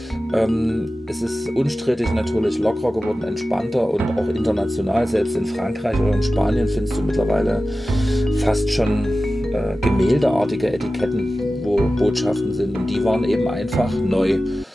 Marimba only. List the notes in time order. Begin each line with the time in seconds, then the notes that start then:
0.10 A#3
0.30 F#4
0.49 D#4
0.69 F#4
1.08 A#3
1.27 F#4
1.46 A#3
1.66 A#4
2.04 A#3
2.24 F#4
2.43 D#4
2.63 F#4
3.02 A#3
3.21 F#4
3.41 A#3
3.60 A#4
3.99 A#3
4.18 F#4
4.38 D#4
4.57 F#4
4.96 A#3
5.16 F#4
5.35 A#3
5.55 A#4
5.94 C4
6.13 G#4
6.33 D#4
6.52 G#4
6.91 C4
7.10 G#4
7.30 A#3
7.49 A#4
7.88 C4
8.07 G#4
8.27 D#4
8.46 G#4
8.85 C4
9.04 G#4
9.24 A#3
9.44 A#4
9.83 B3
10.02 F#4
10.22 D#4
10.42 F#4
10.80 B3
11.00 F#4
11.19 B3
11.39 B4
11.78 B3
11.97 F#4
12.17 D#4
12.36 F#4
12.75 B3
12.94 F#4
13.14 B3
13.33 B4
13.72 A3
13.92 F#4
14.11 C#4
14.31 F#4